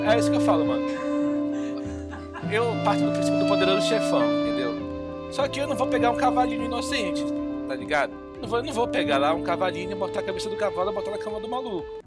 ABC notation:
X:1
M:5/4
L:1/8
Q:1/4=100
K:Am
V:1 name="Violin"
c6 z2 f2 | e4 d2 c4- | c8 z2 | A8- A2 |]
V:2 name="Harp"
D2 C D E G2 G E, D | D2 C D E G2 G E D | D2 C D E G2 G E D | [A,CEA]8- [A,CEA]2 |]
V:3 name="Upright bass" clef=bass
A,,,2 E,,2 A,,,2 E,,2 A,,,2 | A,,,2 E,,2 A,,,2 E,,2 A,,,2 | A,,,2 E,,2 A,,,2 E,,2 A,,,2 | A,,,8- A,,,2 |]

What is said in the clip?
É isso que eu falo, mano. Eu parto do princípio do poderoso chefão, entendeu? Só que eu não vou pegar um cavalinho inocente, tá ligado? Não vou, não vou pegar lá um cavalinho, botar a cabeça do cavalo e botar na cama do maluco.